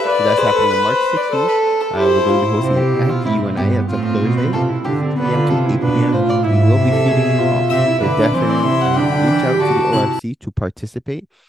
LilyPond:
<<
  \new Staff \with { instrumentName = "Violin" } { \time 4/4 \key c \major \tempo 4 = 94 d''8 c''8 b'16 c''8 d''16 c''16 b'8 a'16 c''4 | r1 | r1 | \key c \lydian e'''8 d'''8 c'''4 b''4 d'''8 fis'''8 | }
  \new Staff \with { instrumentName = "Violin" } { \time 4/4 \key c \major b'2 a'4 e'4 | c'16 g'8 f'16 e'8 g'8 f'16 f'8 b'16 a'8 g'8 | b'8 a'8 b'8 c''16 d''16 e''2 | \key c \lydian e''8 b'8 c''16 d''16 e''16 fis''16 g''4 a''4 | }
  \new Staff \with { instrumentName = "Viola" } { \time 4/4 \key c \major b'8 gis'16 a'16 b'4 a'4 g'8 f'16 e'16 | e'4 c'8 b8 c'4 f'16 e'16 d'16 c'16 | b16 f'8 e'16 d'8 f'8 e'16 e'8 a'16 gis'8 f'8 | \key c \lydian c'16 e'8 d'16 c'8 e'8 d'16 d'8 g'16 fis'8 e'8 | }
  \new Staff \with { instrumentName = "Cello" } { \clef bass \time 4/4 \key c \major r1 | c8 b,8 a,8 g,8 a,8 b,8 c8 d8 | d8 c8 b,8 a,8 gis,8 c8 b,4 | \key c \lydian c8 d8 e8 c8 d8 e8 d8 c8 | }
>>